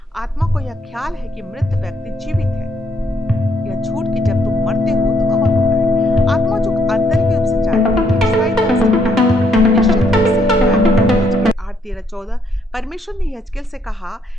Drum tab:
T2 |---o---------o--|---o-------o----|---o---------o--|---o-------o----|

T2 |---o---------o--|---o-------o----|